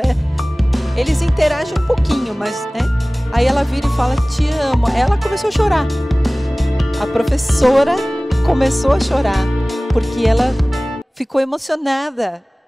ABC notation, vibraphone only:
X:1
M:4/4
L:1/16
Q:"Swing 16ths" 1/4=87
K:Dm
V:1 name="Vibraphone"
z16 | z16 | [DEFA]6 z [DEFA]3 z [DEFA]4- [DEFA] | [B,DFA]6 [B,DFA]8- [B,DFA] z |]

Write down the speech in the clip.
É, eles interagem um pouquinho, mas, né? Aí ela vira e fala, te amo. Ela começou a chorar. A professora começou a chorar porque ela ficou emocionada,